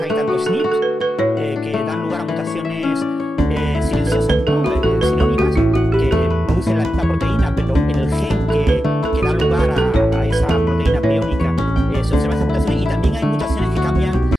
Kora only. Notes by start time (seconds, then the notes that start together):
Already playing: D3 D4 G4 B4
0.10 A3
0.27 F#4
0.46 A4
0.64 F#4
1.00 F#4
1.18 A2
1.37 F#5
1.56 D4
1.74 A3
1.91 B4
2.10 D4
2.28 E3
2.47 C#5
2.65 E5
2.83 C#4
3.01 D5
3.20 C#5
3.38 D3
3.56 B4
3.75 E4
3.93 D4
4.11 E4
4.47 A3
4.66 E4
4.84 F#4
5.02 F#4
5.20 C#5
5.39 G4
5.57 A2
5.76 F#5
5.94 B4
6.12 A3
6.30 B4
6.67 E3
6.84 B4
7.03 C#5
7.21 C#4
7.39 G5
7.57 D5
7.75 D3
8.12 E4
8.30 D4
8.48 E4
8.84 A3
9.03 E4
9.39 F#4
9.57 C#5
9.76 G4
9.94 A2
10.12 F#5
10.30 B4
10.49 A3
10.67 B4
11.03 E3
11.22 B4
11.40 C#5
11.58 C#4
11.76 G5
11.94 D5
12.13 D3
12.31 B4
12.49 E4
12.67 D4
12.86 E4
13.22 A3
13.41 E4
13.59 F#4
13.77 F#4
13.96 C#5
14.14 G4
14.32 A2